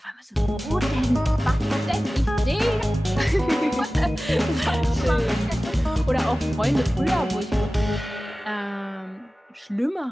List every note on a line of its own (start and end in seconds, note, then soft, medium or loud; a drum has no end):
0.36 0.46 G#1 loud
0.36 0.46 G#3 medium
0.36 kick loud
0.36 closed hi-hat medium
0.36 closed hi-hat soft
0.48 0.57 G#3 medium
0.48 closed hi-hat soft
0.48 high conga loud
0.59 closed hi-hat medium
0.70 1.00 G#1 loud
0.70 0.79 G#3 medium
0.70 closed hi-hat soft
0.82 0.87 C#4 medium
0.82 snare loud
0.82 clap loud
0.82 closed hi-hat soft
0.82 closed hi-hat medium
0.93 closed hi-hat soft
1.02 1.56 G#1 loud
1.02 closed hi-hat medium
1.02 high conga medium
1.15 1.25 D#4 medium
1.15 closed hi-hat soft
1.15 low conga medium
1.26 1.36 D#4 medium
1.26 kick loud
1.26 closed hi-hat medium
1.26 closed hi-hat soft
1.38 snare soft
1.38 closed hi-hat soft
1.48 kick medium
1.48 closed hi-hat medium
1.48 low conga loud
1.60 1.90 G#2 loud
1.60 snare soft
1.60 closed hi-hat soft
1.71 1.77 C#4 medium
1.71 snare loud
1.71 clap loud
1.71 closed hi-hat soft
1.71 open hi-hat medium
1.82 closed hi-hat soft
1.93 2.02 G#2 loud
1.93 closed hi-hat medium
1.93 high conga medium
2.05 snare medium
2.05 closed hi-hat soft
2.16 2.25 G#1 loud
2.16 kick loud
2.16 closed hi-hat medium
2.16 closed hi-hat soft
2.27 2.37 G#4 medium
2.27 closed hi-hat soft
2.27 high conga loud
2.38 2.44 G#3 medium
2.38 kick loud
2.38 closed hi-hat medium
2.49 2.79 G#1 loud
2.49 closed hi-hat soft
2.60 snare loud
2.60 clap loud
2.60 closed hi-hat medium
2.60 closed hi-hat soft
2.72 closed hi-hat soft
2.83 3.36 G#1 loud
2.83 2.94 G#3 medium
2.83 closed hi-hat medium
2.94 closed hi-hat soft
2.94 low conga medium
3.05 3.15 F#3 medium
3.05 closed hi-hat medium
3.05 closed hi-hat soft
3.16 3.22 C#4 medium
3.16 snare medium
3.16 closed hi-hat soft
3.16 low conga medium
3.27 kick loud
3.27 closed hi-hat medium
3.39 3.83 B3 medium
3.39 closed hi-hat soft
3.39 low conga medium
3.50 snare loud
3.50 clap loud
3.50 closed hi-hat medium
3.50 closed hi-hat soft
3.62 closed hi-hat soft
3.72 closed hi-hat medium
3.72 high conga loud
3.84 closed hi-hat soft
3.95 4.04 D#2 loud
3.95 4.04 D#3 medium
3.95 kick loud
3.95 closed hi-hat loud
3.95 closed hi-hat soft
4.06 4.15 D#3 medium
4.06 closed hi-hat soft
4.06 high conga loud
4.18 closed hi-hat medium
4.29 4.59 D#2 loud
4.29 4.37 D#3 medium
4.29 closed hi-hat soft
4.39 4.45 G#3 medium
4.39 snare loud
4.39 clap loud
4.39 closed hi-hat medium
4.39 closed hi-hat soft
4.51 closed hi-hat soft
4.61 5.15 D#2 loud
4.61 closed hi-hat medium
4.61 high conga medium
4.74 4.83 A#3 medium
4.74 closed hi-hat soft
4.74 low conga medium
4.83 4.93 A#3 medium
4.83 kick loud
4.83 closed hi-hat soft
4.83 closed hi-hat medium
4.96 snare medium
4.96 closed hi-hat soft
5.06 kick loud
5.06 closed hi-hat medium
5.06 low conga medium
5.18 5.48 A#1 loud
5.18 snare soft
5.18 closed hi-hat soft
5.29 5.35 G#3 medium
5.29 snare loud
5.29 clap loud
5.29 closed hi-hat soft
5.29 open hi-hat medium
5.41 closed hi-hat soft
5.52 5.61 A#1 loud
5.52 closed hi-hat medium
5.52 high conga loud
5.63 snare medium
5.63 closed hi-hat soft
5.74 5.83 D#2 loud
5.74 kick loud
5.74 closed hi-hat soft
5.74 closed hi-hat loud
5.85 5.96 D#4 medium
5.85 closed hi-hat soft
5.85 high conga loud
5.96 6.02 D#3 medium
5.96 kick medium
5.96 closed hi-hat medium
6.07 6.38 D#2 loud
6.07 closed hi-hat soft
6.18 snare loud
6.18 clap loud
6.18 closed hi-hat loud
6.18 closed hi-hat soft
6.31 closed hi-hat soft
6.40 6.62 D#2 loud
6.40 6.52 D#3 medium
6.40 closed hi-hat medium
6.40 high conga medium
6.52 closed hi-hat soft
6.52 low conga medium
6.63 6.82 C#2 loud
6.63 6.74 C#3 medium
6.63 closed hi-hat medium
6.63 closed hi-hat soft
6.74 6.80 G#3 medium
6.74 snare medium
6.74 closed hi-hat soft
6.74 high conga medium
6.74 low conga loud
6.86 7.04 A#1 loud
6.86 kick medium
6.86 closed hi-hat medium
6.97 7.41 F#3 medium
6.97 closed hi-hat soft
6.97 low conga medium
7.08 7.17 A#1 medium
7.08 snare loud
7.08 clap loud
7.08 closed hi-hat soft
7.08 closed hi-hat loud
7.19 closed hi-hat soft
7.30 closed hi-hat medium
7.30 high conga medium
7.41 closed hi-hat soft
7.52 7.65 G#1 loud
7.52 7.65 G#3 medium
7.52 kick loud
7.52 snare loud
7.74 7.96 G#1 loud
7.74 7.96 G#3 medium
7.74 kick loud
7.74 crash loud